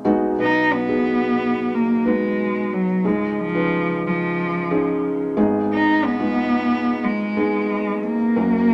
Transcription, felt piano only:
0.05 G#3 B3 D#4 F#4
0.38 B1 B2 B3 D#4 F#4 B4
0.89 B3 D#4 F#4 G#4
2.05 B3 D#4 F#4 B4
3.04 C#2 C#3 C#4 D#4 F4 G#4
3.55 C#4 D#4 F4 B4
4.71 C#4 D#4 F4 G#4
5.37 G#1 G#2 G#3 B3 D#4 G#4
6.20 G#3 B3 D#4 F4
7.37 G#3 B3 D#4 G#4
8.36 F#1 F#2 A#3 C#4 F#4 A#4

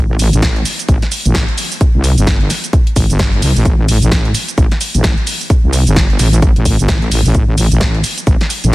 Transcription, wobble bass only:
Already playing: A1
0.33 A1
0.42 A1
0.89 A1
1.25 A1
1.95 C2
2.18 G1
2.96 A1
3.10 G1
3.42 C2
3.56 A1
3.65 A1
4.02 A1
4.12 A1
4.58 A1
4.95 A1
5.64 C2
5.87 G1
6.19 A1
6.56 A1
6.79 G1
6.89 A1
7.25 A1
7.35 A1
7.71 A1
7.81 A1
8.27 A1
8.64 A1

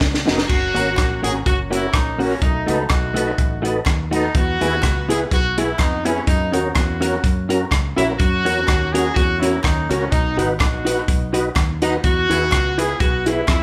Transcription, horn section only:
Already playing: D#3 F#3
0.27 D#4
0.48 A#3 C#4 F#4
1.23 G#4
1.46 A#3 C#4 F#4
1.72 E4
1.93 D#4
2.21 C#4
2.41 F#3 A3 D#4
2.68 D#4
2.91 A3 D#4 F#4
4.14 D#4
4.35 B3 F#4
5.10 G#4
5.32 B3 F#4
5.58 E4
5.78 D#4
6.05 C#4
6.27 F#3 A#3 D#4
6.53 D#4
6.75 A#3 C#4 F#4
7.97 E4
8.19 A#3 C#4 F#4
8.92 G#4
9.15 A#3 C#4 F#4
9.40 E4
9.63 D#4
9.89 C#4
10.10 F#3 B3 D#4
10.38 D#4
10.60 B3 D#4 F#4
11.83 D#4
12.05 B3 F#4
12.78 G#4
13.00 B3 F#4
13.27 E4
13.49 G#3 B3 E4

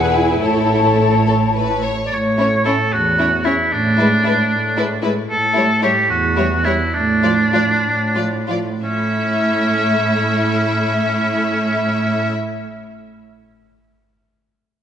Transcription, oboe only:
2.06 D5
2.13 C#5
2.65 A4
2.93 F#4
3.45 E4
3.72 D4
5.31 A4
5.83 G4
6.10 F#4
6.64 E4
6.94 D4
8.82 C#4

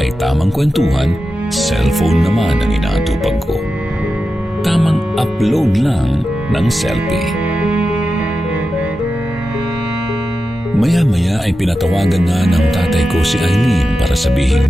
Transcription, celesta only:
0.19 A#4
0.74 A#4
1.01 G#4
1.56 C#5
1.83 B4
2.11 G#4
2.38 G#4
2.93 B4
3.20 C#5
3.48 A#4
4.03 G#4
4.58 G#4
5.14 G#4
5.41 G#4
5.96 D#4
6.24 A#4
6.51 G#4
7.07 C#5
7.34 B4
7.61 G#4
7.90 G#4
8.44 B4
8.72 C#5
8.99 A#4
9.54 G#4
10.09 G#4
10.65 G#4
10.92 G#4
11.48 D#4
11.75 A#4
12.03 G#4
12.59 C#5
12.86 B4
13.14 G#4
13.41 G#4
13.96 B4
14.24 C#5
14.51 A#4

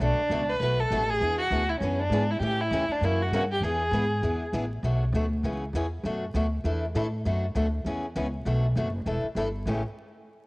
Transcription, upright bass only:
0.00 B1
0.30 C#2
0.60 B1
0.90 A1
1.21 E2
1.50 D2
1.81 F#2
2.10 G#2
2.40 A2
2.71 E2
2.88 muted upright bass stroke
3.01 F#2
3.31 G2
3.61 E2
3.91 G#2
4.22 E2
4.53 A1
4.83 B1
5.12 D2
5.43 C#2
5.73 E2
6.04 F#2
6.34 D2
6.64 E2
6.95 A2
7.25 F#2
7.55 D2
7.85 E2
8.15 C#2
8.45 B1
8.75 F#1
9.05 E1
9.23 muted upright bass stroke
9.35 G1
9.65 A1

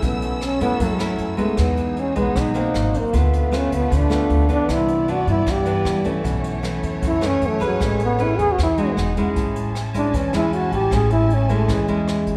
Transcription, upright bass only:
0.02 B1
0.60 F#2
0.80 F#2
1.19 F#2
1.58 E2
2.16 B1
2.35 B1
2.75 G#1
3.14 D2
3.72 D2
3.91 D2
4.30 D2
4.69 C2
5.27 G2
5.46 G2
5.85 G2
6.24 B1
6.83 F#2
7.02 F#2
7.41 F#2
7.80 A1
8.39 E2
8.58 E2
8.97 E1
9.36 A1
10.13 E2
10.33 E2
10.72 A1
10.91 A1
11.68 E2
11.89 E2
12.27 A1

